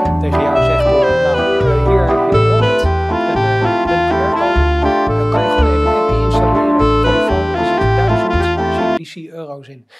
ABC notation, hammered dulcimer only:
X:1
M:9/8
L:1/8
Q:3/8=80
K:Em
V:1 name="Hammered dulcimer"
z [G,B,EG] z [G,B,EG] z [G,B,EG] z [G,B,EG] [G,B,EG] | [K:Am] z [A,CEA] z [A,CEA] z [A,CEA] z [A,CEA] [A,CEA] | z [A,DFA] z [A,DFA] z [A,DFA] z [A,DFA] [A,DFA] | z [A,CEA] z [A,CEA] z [A,CEA] z [A,CEA] [A,CEA] |]